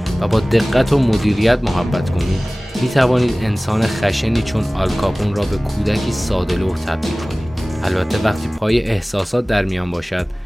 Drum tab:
CC |----------------|x---------------|----------------|----------------|
HH |x-x-x-x-x-x-----|--x-x-x-x-x-x-x-|x-x-x-x-x-x-x-x-|x-x-x-x-x-x-x-x-|
TB |----x-----------|----x-------x---|----x-------x---|----x-------x---|
SD |----o----o--o---|----o--o----o---|----o-------o---|----o-------o---|
T1 |-------------o--|----------------|----------------|----------------|
T2 |--------------o-|----------------|----------------|----------------|
FT |---------------o|----------------|----------------|----------------|
BD |o-o-----o---o---|o-----o-o-------|o-----o-o-------|o-----o-o-------|